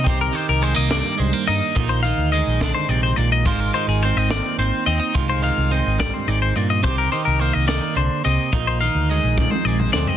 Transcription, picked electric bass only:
X:1
M:6/8
L:1/16
Q:3/8=71
K:Ablyd
V:1 name="Picked electric bass" clef=bass
C,,2 z C,,2 C,,2 z C,, z G,, z | B,,,3 D,,2 B,,,2 z B,,,2 B,,,2 | A,,,2 z A,,,2 A,,,2 z A,,, z E,, z | C,,3 C,,2 A,,,2 z A,,,2 G,,2 |
C,,2 z C,,2 C,,2 z C,, z C,, z | B,,,3 D,,2 B,,,2 z B,,,2 D,, z |]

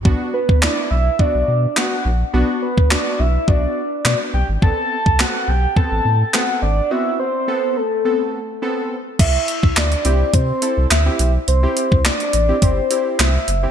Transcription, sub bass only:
X:1
M:4/4
L:1/16
Q:1/4=105
K:Clyd
V:1 name="Sub bass" clef=bass
B,,, z2 D,,2 z B,,,2 z B,,, B,,2 z2 _B,,,2 | B,,, z2 D,,2 z B,,,2 B,,,2 z2 B,, z B,,, ^G,,, | A,,, z2 C,,2 z B,,,2 z A,,, A,,2 z2 ^G,,,2 | z16 |
C,,2 z C,, D,,2 C,,2 C,2 z C,, D,,2 B,,,2 | C,,2 z C,,2 z A,,,2 G,,,2 z2 C,,2 F,,,2 |]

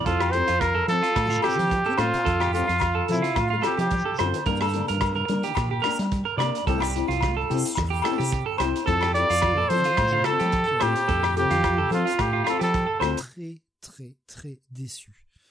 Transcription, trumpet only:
X:1
M:4/4
L:1/16
Q:"Swing 16ths" 1/4=109
K:F
V:1 name="Trumpet"
F2 c2 B2 A4 G4 F2- | F2 F4 E2 F2 G G3 z2 | z16 | z16 |
A2 d4 c4 A4 G2- | G2 G4 F2 G2 A A3 z2 |]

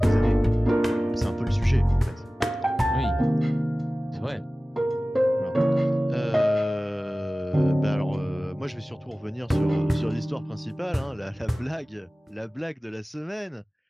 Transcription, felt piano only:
X:1
M:4/4
L:1/16
Q:"Swing 16ths" 1/4=76
K:Cdor
V:1 name="Felt piano"
e z8 z3 f g a f- | f z6 z B2 c2 ^c4 | e12- e2 z2 | z16 |]
V:2 name="Felt piano"
[B,DFA]2 z [B,DFB]6 z6 z | [C,E,B,]2 z8 z2 [^C,=E,^A,]4 | z6 [D,^F,C]2 z8 | [E,G,D]2 z12 z2 |]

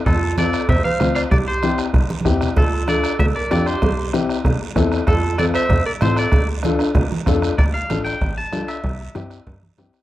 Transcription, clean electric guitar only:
X:1
M:4/4
L:1/8
Q:1/4=191
K:Dm
V:1 name="Clean electric guitar"
A2 d2 e f2 f | d c2 z4 z | A2 d2 e d d c- | c2 z6 |
A2 d e2 d c d- | d z6 z | d f2 g2 a2 e- | e6 z2 |]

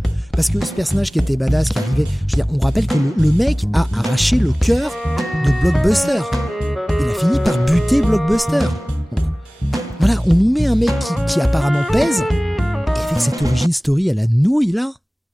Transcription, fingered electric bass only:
X:1
M:4/4
L:1/16
Q:"Swing 16ths" 1/4=105
K:Abmix
V:1 name="Fingered electric bass" clef=bass
A,,, z2 A,,, z2 G,,, z3 B,,,2 z C,, G,,, =G,,, | A,,, z2 B,,, z2 A,,,2 z A,, z A,, z A,,, D,, =D,, | E,, z2 E,, z E, z E,, G,,2 z2 D,, z =D,, z | E,, z2 D,, z2 B,,,2 E, z2 E, E,, z =D,, z |
E,, z2 D,, z2 B,,,2 z2 B,,,2 D,, z =A,,, z | B,,, z2 A,,, z2 F,,2 A,,2 z2 B,, z =D,, z |]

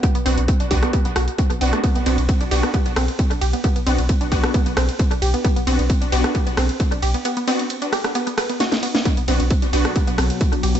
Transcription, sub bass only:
X:1
M:4/4
L:1/16
Q:1/4=133
K:Bphr
V:1 name="Sub bass" clef=bass
z B,,, B,,, B,,, z B,,, B,,, z2 B,,, B,,, z2 B,,, B,,, z | z B,,, B,,, B,,, z B,,, B,,, z2 B,,, B,,, z2 B,,, B,,, z | z B,,, B,,, B,,, z B,,, B,,, z2 B,,, B,,, z2 B,,, B,,, z | z B,,, B,,, B,,, z B,,, B,,, z2 B,,, B,,, z2 B,,, B,,, z |
z16 | z B,,, B,,, B,,, z B,,, B,,, z2 B,,, B,,, z2 B,,, B,,, z |]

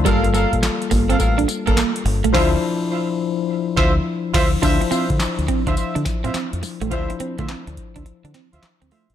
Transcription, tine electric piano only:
X:1
M:4/4
L:1/8
Q:"Swing 16ths" 1/4=105
K:Dm
V:1 name="Tine electric piano"
[G,B,FA]8 | [F,DEc] z6 z | [F,DEc]8 | [F,DEc]8 |]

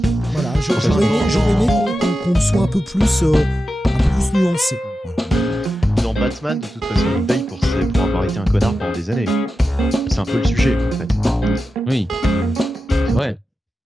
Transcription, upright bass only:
X:1
M:4/4
L:1/16
Q:"Swing 16ths" 1/4=91
K:Bbdor
V:1 name="Upright bass" clef=bass
B,,,2 z3 E,, z D,, B,,,2 z4 A,,, _C,, | z2 C,,2 C,,2 z C,, C,,2 z6 | B,,,2 z A,,, B,,,2 z4 F,,2 z2 D,, =A,,, | B,,,2 z A,,, E,,2 z4 D,,2 z F,, z =A,,, |
B,,,2 z A,,, B,,,2 z4 F,,2 z2 D,, _C,, |]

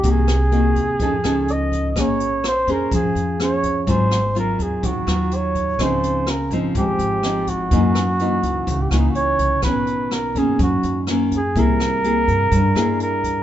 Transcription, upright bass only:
X:1
M:4/4
L:1/8
Q:1/4=125
K:Cphr
V:1 name="Upright bass" clef=bass
C,,3 E,, F,, ^C,,3 | B,,,3 F,, F,, F,,3 | A,,,3 E,, E,, E,,3 | D,,3 A,,, A,,, A,,,3 |
_G,,3 D,, D,, D,, D,, C,, | =B,,,3 ^F,, F,, F,,3 | C,,3 G,, G,, G,,3 |]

